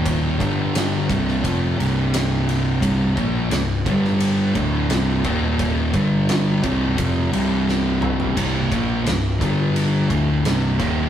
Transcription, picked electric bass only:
\new Staff \with { instrumentName = "Picked electric bass" } { \clef bass \time 4/4 \key c \dorian \tempo 4 = 87 ees,,8 g,,4 c,,8 f,,8 c,,4. | c,,8 bes,,8 c,,8 g,,4 d,,8 c,,8 ees,,8~ | ees,,8 g,,4 c,,8 f,,8 c,,4. | c,,8 bes,,8 c,,8 g,,4 d,,8 c,,8 ees,,8 | }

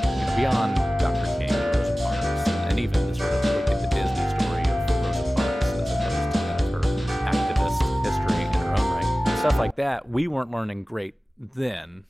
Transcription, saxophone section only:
\new Staff \with { instrumentName = "Saxophone section" } { \time 4/4 \key c \dorian \tempo 4 = 124 r8 <c bes f'>4 <c bes g'>4 r8 <d ces' f'>8. r16 | r8 <d b g'>4 r4 <d b g'>4 r8 | r8 <c bes f'>4 <c bes g'>4 r8 <d ces' f'>8. r16 | r8 <d b g'>4 r4 <d b g'>4 r8 |
r8 <c bes f'>4 <c bes g'>4 r8 <d ces' f'>8. r16 | }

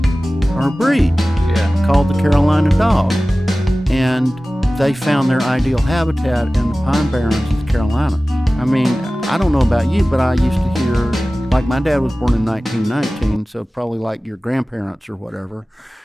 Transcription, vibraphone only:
\new Staff \with { instrumentName = "Vibraphone" } { \time 5/4 \key fis \phrygian \tempo 4 = 157 b8 d'4 d'4 r8 e'8 fis'8 d'4 | cis'8 e'4 e'4 r8 fis'8 gis'8 fis'4 | \key b \dorian cis'8 d'4 d'4 r8 e'8 fis'8 d'4 | cis'8 d'4 d'4 r8 e'8 fis'8 d'4 |
cis'8 d'4 d'4 r8 e'8 fis'8 d'4 | d'8 e'4 e'4 r8 fis'8 gis'8 e'4 | cis'8 d'4 d'4 r8 e'8 fis'8 d'4 | }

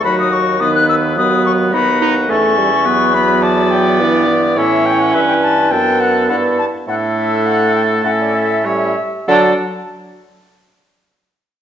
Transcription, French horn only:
\new Staff \with { instrumentName = "French horn" } { \clef bass \time 4/4 \key d \major \tempo 4 = 104 fis4 dis4 fis4 b4 | a8 g8 fis2 e8 e8~ | e2 b4. r8 | a2. g8 r8 |
fis8 r2. r8 | }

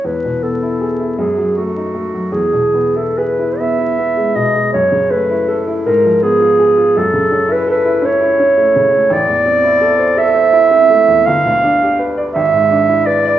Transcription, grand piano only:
\new Staff \with { instrumentName = "Grand piano" } { \time 6/8 \key e \major \tempo 4. = 54 e,16 b,16 b16 e'16 gis'16 e'16 fis,16 fis16 a16 dis'16 a16 fis16 | e,16 b,16 b16 e'16 gis'16 e'16 b16 e'16 b16 gis16 b,16 gis16 | fis,16 cis16 a16 e'16 a'16 e'16 aes,16 f16 ces'16 f'16 aes'16 f'16 | fis,16 cis16 cis'16 e'16 a'16 e'16 cis'16 e'16 cis'16 a16 cis16 a16 |
\key a \minor a,,16 e,16 c'16 e'16 a'16 c''16 a'16 c''16 e'16 c'16 a16 e,16 | g,,16 d,16 d'16 g'16 b'16 d''16 gis,,16 gis,16 d'16 e'16 b'16 d''16 | }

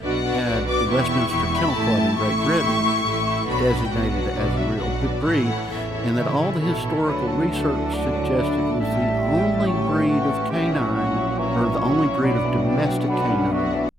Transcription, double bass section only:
\new Staff \with { instrumentName = "Double bass section" } { \clef bass \time 4/4 \key d \major \tempo 4 = 139 b,,4 b,,4 e,,4 e,,4 | a,,4 a,,4 a,,4 a,,4 | b,,4 b,,4 b,,4 b,,4 | a,,4 a,,4 a,,4 a,,4 |
d,1 | a,,1 | ais,,1 | b,,1 | }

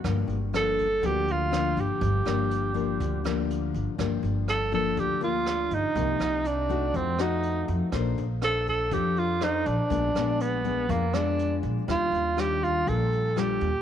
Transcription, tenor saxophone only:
\new Staff \with { instrumentName = "Tenor saxophone" } { \time 4/4 \key g \minor \tempo 4 = 122 r4 a'4 g'8 f'4 g'8~ | g'2.~ g'8 r8 | r4 a'8 a'8 g'8 f'4 ees'8~ | ees'4 d'4 c'8 ees'4 r8 |
r4 a'8 a'8 g'8 f'8 ees'8 d'8~ | d'4 ces'4 bes8 d'4 r8 | f'4 g'8 f'8 a'4 g'4 | }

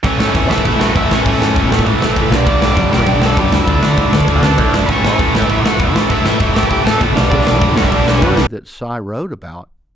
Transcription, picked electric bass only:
\new Staff \with { instrumentName = "Picked electric bass" } { \clef bass \time 4/4 \key a \mixolydian \tempo 4 = 198 a,,8 a,,8 e,8 a,,8 a,,8 a,,8 e,8 a,,8 | a,,8 a,8 e,,8 a,8 a,,8 a,,8 g,,8 b,,8 | b,,8 b,,8 fis,8 b,,8 b,,8 b,,8 fis,8 cis,8 | d,8 d8 a,,8 d8 d,8 d,8 b,,8 g,,8 |
a,,8 a,,8 e,8 a,,8 a,,8 a,,8 e,8 a,,8 | a,,8 a,8 e,,8 a,8 a,,8 a,,8 g,,8 b,,8 | b,,8 b,,8 fis,8 b,,8 b,,8 b,,8 fis,8 b,,8 | }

